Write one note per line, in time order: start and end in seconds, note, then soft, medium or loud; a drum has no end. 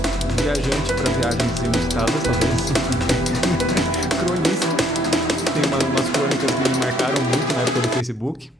0.00 1.22 F1 loud
0.00 8.00 E3 medium
0.00 8.00 B3 medium
0.00 8.00 E4 medium
0.00 8.00 G4 medium
0.00 riser medium
0.04 0.16 E5 medium
0.04 snare loud
0.04 snare soft
0.04 closed hi-hat medium
0.04 ride medium
0.04 tambourine soft
0.13 snare soft
0.13 tambourine soft
0.21 closed hi-hat medium
0.21 ride medium
0.30 snare soft
0.38 0.50 B4 medium
0.38 snare soft
0.38 closed hi-hat medium
0.38 ride medium
0.38 tambourine soft
0.55 closed hi-hat medium
0.55 ride medium
0.55 tambourine medium
0.63 snare soft
0.63 tambourine soft
0.72 0.88 E4 medium
0.72 snare loud
0.72 snare medium
0.72 closed hi-hat medium
0.72 ride medium
0.72 tambourine soft
0.89 1.05 B4 loud
0.89 closed hi-hat medium
0.89 ride medium
0.89 tambourine soft
0.97 snare soft
0.97 tambourine soft
1.06 1.18 E4 loud
1.06 snare soft
1.06 closed hi-hat medium
1.06 ride medium
1.06 tambourine soft
1.14 ride soft
1.23 1.72 E1 loud
1.23 closed hi-hat medium
1.23 ride medium
1.31 tambourine medium
1.40 1.52 E5 medium
1.40 snare loud
1.40 snare medium
1.40 closed hi-hat loud
1.40 ride medium
1.40 tambourine soft
1.48 tambourine soft
1.57 closed hi-hat medium
1.57 ride medium
1.65 ride soft
1.74 2.06 E1 loud
1.74 1.85 B4 medium
1.74 snare medium
1.74 closed hi-hat medium
1.74 ride medium
1.74 tambourine soft
1.82 ride soft
1.90 closed hi-hat medium
1.90 ride medium
1.90 tambourine medium
1.99 tambourine soft
2.07 2.24 E4 medium
2.07 snare loud
2.07 snare medium
2.07 closed hi-hat medium
2.07 ride medium
2.07 tambourine soft
2.16 snare soft
2.24 2.40 E1 loud
2.24 2.41 B4 loud
2.24 closed hi-hat medium
2.24 ride medium
2.24 tambourine soft
2.33 snare soft
2.33 tambourine soft
2.41 2.57 E1 loud
2.41 2.53 E4 loud
2.41 snare medium
2.41 closed hi-hat medium
2.41 ride medium
2.41 tambourine soft
2.50 snare soft
2.58 3.93 F1 loud
2.58 closed hi-hat medium
2.58 open hi-hat medium
2.67 tambourine medium
2.75 2.87 E5 medium
2.75 snare loud
2.75 snare medium
2.75 closed hi-hat medium
2.75 ride medium
2.75 tambourine soft
2.84 snare soft
2.84 tambourine soft
2.92 closed hi-hat medium
2.92 ride medium
3.01 snare medium
3.09 3.21 B4 medium
3.09 snare medium
3.09 closed hi-hat medium
3.09 ride medium
3.09 tambourine soft
3.26 closed hi-hat medium
3.26 ride medium
3.26 tambourine medium
3.35 snare soft
3.35 tambourine soft
3.43 3.59 E4 medium
3.43 snare loud
3.43 snare medium
3.43 closed hi-hat medium
3.43 ride medium
3.43 tambourine soft
3.60 3.76 B4 loud
3.60 closed hi-hat medium
3.60 ride medium
3.60 tambourine soft
3.69 snare soft
3.69 tambourine soft
3.77 3.89 E4 loud
3.77 snare medium
3.77 closed hi-hat medium
3.77 ride medium
3.77 tambourine soft
3.86 ride soft
3.94 4.43 E1 loud
3.94 closed hi-hat medium
3.94 ride medium
4.03 tambourine medium
4.11 4.23 E5 medium
4.11 snare loud
4.11 snare medium
4.11 closed hi-hat medium
4.11 ride medium
4.11 tambourine medium
4.19 tambourine soft
4.28 closed hi-hat medium
4.28 ride medium
4.36 ride soft
4.45 4.57 B4 medium
4.45 snare medium
4.45 closed hi-hat medium
4.45 ride medium
4.45 tambourine soft
4.53 ride soft
4.62 4.74 E4 medium
4.62 snare loud
4.62 closed hi-hat medium
4.62 ride medium
4.62 tambourine medium
4.70 tambourine soft
4.79 5.11 E1 loud
4.79 4.91 E4 medium
4.79 snare loud
4.79 snare medium
4.79 closed hi-hat medium
4.79 ride medium
4.79 tambourine soft
4.87 snare soft
4.96 5.07 E4 medium
4.96 closed hi-hat medium
4.96 ride medium
4.96 tambourine soft
5.04 snare soft
5.04 tambourine soft
5.12 5.28 E1 loud
5.12 5.24 E4 medium
5.12 snare medium
5.12 closed hi-hat medium
5.12 ride medium
5.12 tambourine soft
5.21 snare soft
5.30 6.64 F1 loud
5.30 snare medium
5.30 closed hi-hat medium
5.30 open hi-hat medium
5.38 tambourine medium
5.46 5.58 E5 medium
5.46 snare loud
5.46 snare medium
5.46 closed hi-hat medium
5.46 ride medium
5.46 tambourine soft
5.55 snare soft
5.55 tambourine soft
5.63 snare medium
5.63 closed hi-hat medium
5.63 ride medium
5.72 snare soft
5.80 5.92 E4 medium
5.80 snare medium
5.80 closed hi-hat medium
5.80 ride medium
5.80 tambourine soft
5.97 snare medium
5.97 closed hi-hat medium
5.97 ride medium
5.97 tambourine medium
6.06 snare soft
6.06 tambourine soft
6.14 6.26 E5 medium
6.14 snare loud
6.14 snare medium
6.14 closed hi-hat medium
6.14 ride medium
6.14 tambourine soft
6.31 snare medium
6.31 closed hi-hat medium
6.31 ride medium
6.31 tambourine soft
6.40 snare soft
6.40 tambourine soft
6.48 6.60 E4 loud
6.48 snare medium
6.48 closed hi-hat medium
6.48 ride medium
6.48 tambourine soft
6.57 ride soft
6.65 7.15 E1 loud
6.65 snare medium
6.65 closed hi-hat medium
6.65 ride medium
6.74 tambourine medium
6.82 6.94 E5 medium
6.82 snare loud
6.82 snare medium
6.82 closed hi-hat medium
6.82 ride medium
6.82 tambourine medium
6.91 tambourine soft
6.99 snare medium
6.99 closed hi-hat medium
6.99 ride medium
7.08 ride soft
7.16 7.49 E1 loud
7.16 7.28 E4 loud
7.16 snare medium
7.16 closed hi-hat medium
7.16 ride medium
7.16 tambourine soft
7.25 ride soft
7.33 snare medium
7.33 closed hi-hat medium
7.33 ride medium
7.33 tambourine medium
7.42 tambourine soft
7.50 7.62 E5 medium
7.50 snare loud
7.50 snare medium
7.50 closed hi-hat medium
7.50 ride medium
7.50 tambourine medium
7.58 snare soft
7.67 7.83 E1 loud
7.67 snare medium
7.67 closed hi-hat medium
7.67 ride medium
7.67 tambourine soft
7.75 snare soft
7.75 tambourine soft
7.84 7.99 E1 loud
7.84 7.96 E4 loud
7.84 snare medium
7.84 closed hi-hat medium
7.84 ride medium
7.84 tambourine medium
7.92 snare medium
7.92 snare soft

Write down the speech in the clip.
viajante para viagens inusitadas, talvez, cronista, que tem umas, umas, crônicas que me marcaram muito na época do Facebook.